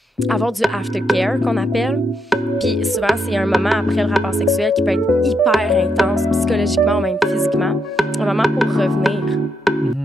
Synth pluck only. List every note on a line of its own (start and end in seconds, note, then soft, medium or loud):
0.19 1.10 B4 medium
1.11 1.42 B4 loud
1.41 1.70 E5 loud
1.72 2.35 E5 loud
2.33 2.64 C#5 medium
2.64 2.92 B4 medium
2.94 3.82 A4 medium
4.47 4.95 C#5 loud
4.94 5.09 A4 medium
5.09 5.37 B4 loud
5.39 5.55 D5 medium
5.55 5.70 E5 loud
5.70 5.83 C#5 loud
6.00 6.17 D5 loud
6.16 6.79 E5 loud
6.77 7.24 D5 medium
7.23 7.80 C#5 medium